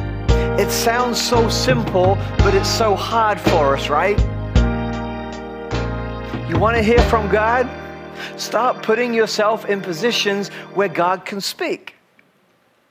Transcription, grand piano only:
0.00 0.24 G2 medium
0.00 0.14 D4 medium
0.00 0.15 F4 medium
0.00 0.15 G4 medium
0.00 0.15 A#4 medium
0.28 1.30 A#2 medium
0.28 1.20 A#3 medium
0.28 1.20 D#4 medium
0.28 1.20 G4 medium
0.28 1.20 A#4 loud
1.34 2.35 A#2 medium
1.34 2.25 C4 medium
1.34 2.25 D#4 medium
1.34 2.25 G#4 medium
1.34 2.26 A#4 medium
2.38 3.41 G#2 medium
2.38 3.31 D#4 medium
2.38 3.31 F4 medium
2.38 3.31 G4 medium
2.38 3.31 G#4 medium
3.44 4.51 A#2 medium
3.44 4.40 C4 medium
3.44 4.40 D#4 medium
3.44 4.41 G#4 medium
3.44 4.41 A#4 medium
4.55 5.68 A#2 medium
4.55 5.56 A#3 medium
4.55 5.56 D#4 medium
4.55 4.63 F4 medium
4.55 5.56 A#4 medium
4.62 5.59 G4 medium
5.71 6.94 A#2 medium
5.71 6.80 C4 medium
5.71 6.81 D#4 medium
5.71 6.81 G#4 medium
5.71 6.81 A#4 medium
6.95 11.13 D#2 medium
6.95 11.09 D4 medium
6.95 11.11 D#4 medium
6.99 11.14 F4 medium
6.99 11.16 G4 medium

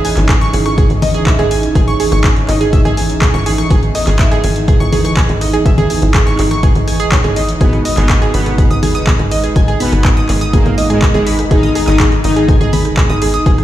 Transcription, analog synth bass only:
0.17 0.47 G#1 medium
0.53 0.83 G#1 loud
0.90 1.20 G#1 loud
1.39 1.69 G#1 loud
1.75 1.83 G#1 loud
2.12 2.42 G#1 medium
2.49 2.78 G#1 loud
2.85 3.15 G#1 loud
3.34 3.64 G#1 loud
3.71 3.79 G#1 loud
4.07 4.37 G#1 medium
4.44 4.74 G#1 loud
4.80 5.10 G#1 loud
5.29 5.59 G#1 loud
5.66 5.74 G#1 medium
6.02 6.32 G#1 medium
6.39 6.69 G#1 loud
6.75 7.05 G#1 loud
7.24 7.54 G#1 medium
7.61 7.69 G#1 loud
7.97 8.27 G#1 medium
8.34 8.64 G#1 loud
8.71 9.00 G#1 medium
9.19 9.49 G#1 loud
9.56 9.64 G#1 loud
9.92 10.22 G#1 medium
10.29 10.59 G#1 loud
10.66 10.96 G#1 loud
11.14 11.44 G#1 loud
11.51 11.59 G#1 loud
11.88 12.17 G#1 medium
12.24 12.54 G#1 loud
12.61 12.91 G#1 loud
13.09 13.39 G#1 loud
13.46 13.54 G#1 loud

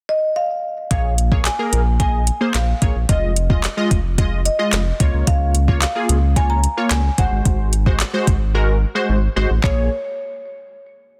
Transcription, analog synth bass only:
0.91 1.49 A#1 loud
1.73 2.30 A#1 loud
2.54 2.74 A#1 loud
2.82 2.91 A#1 medium
2.96 3.05 A#1 medium
3.09 3.67 F1 loud
3.91 4.49 F1 medium
4.73 4.92 F1 loud
5.00 5.10 C#2 medium
5.14 5.23 C#2 medium
5.27 5.85 C#2 loud
6.09 6.67 C#2 loud
6.91 7.10 C#2 medium
7.18 7.28 G#1 medium
7.32 7.41 G#1 medium
7.45 8.03 G#1 loud
8.27 8.85 G#1 loud
9.09 9.28 G#1 medium
9.36 9.46 G#1 medium
9.50 9.60 A1 medium
9.64 9.89 A#1 loud

